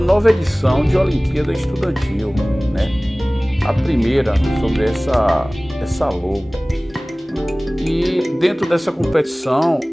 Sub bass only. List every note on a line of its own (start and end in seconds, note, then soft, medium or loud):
0.00 0.22 E1 medium
0.70 1.41 E1 loud
2.36 3.08 A#1 medium
3.19 3.55 C2 medium
4.26 4.41 C#2 medium
4.44 4.80 D1 loud
6.53 6.88 E1 medium
7.36 8.08 E1 medium
9.03 9.13 A#1 medium